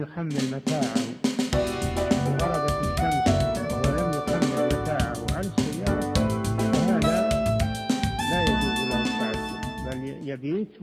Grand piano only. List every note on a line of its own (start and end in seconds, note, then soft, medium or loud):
1.52 1.79 B3 medium
1.52 1.79 E4 medium
1.52 1.79 F#4 medium
1.52 1.79 G4 medium
1.52 1.80 D5 medium
1.96 2.14 B3 medium
1.96 2.14 E4 medium
1.96 2.14 F#4 medium
1.96 2.14 G4 medium
1.96 2.14 D5 medium
2.25 2.96 B3 medium
2.25 2.96 E4 medium
2.25 2.96 F#4 medium
2.25 2.96 G4 medium
2.25 2.96 D5 medium
3.25 3.72 A#3 medium
3.25 3.72 E4 medium
3.25 3.72 F#4 medium
3.25 3.72 A4 medium
3.25 3.72 D5 medium
3.82 4.10 B3 medium
3.82 4.10 D4 medium
3.82 4.10 F#4 medium
3.82 4.10 A4 medium
3.82 4.10 D5 medium
4.26 4.45 B3 medium
4.26 4.45 D4 medium
4.26 4.45 F#4 medium
4.26 4.45 A4 medium
4.26 4.45 D5 medium
4.56 5.27 B3 medium
4.56 5.27 D4 medium
4.56 5.27 F#4 medium
4.56 5.27 A4 medium
4.56 5.28 D5 medium
5.86 6.04 B3 medium
5.86 6.04 D4 medium
5.86 6.04 F#4 medium
5.86 6.04 A4 medium
5.86 6.05 D5 medium
6.15 6.42 A3 medium
6.15 6.42 C4 medium
6.15 6.42 E4 medium
6.15 6.42 G4 medium
6.15 6.42 B4 medium
6.58 6.76 A3 medium
6.58 6.76 C4 medium
6.58 6.76 E4 medium
6.58 6.77 G4 medium
6.58 6.77 B4 medium
6.87 7.58 A3 medium
6.87 7.59 C4 medium
6.87 7.59 E4 medium
6.87 7.59 G4 medium
6.87 7.59 D5 medium
8.46 8.73 A3 medium
8.46 8.73 B3 medium
8.46 8.73 D#4 medium
8.46 8.74 F#4 medium
8.46 8.74 B4 medium
8.89 9.08 A3 medium
8.89 9.08 B3 medium
8.89 9.08 D#4 medium
8.89 9.08 F#4 medium
8.89 9.08 B4 medium
9.19 9.90 A3 medium
9.19 9.90 B3 medium
9.19 9.90 D#4 medium
9.19 9.90 F#4 medium
9.19 9.91 A4 medium
10.49 10.67 A3 medium
10.49 10.67 B3 medium
10.49 10.67 D#4 medium
10.49 10.68 F#4 medium
10.49 10.68 A4 medium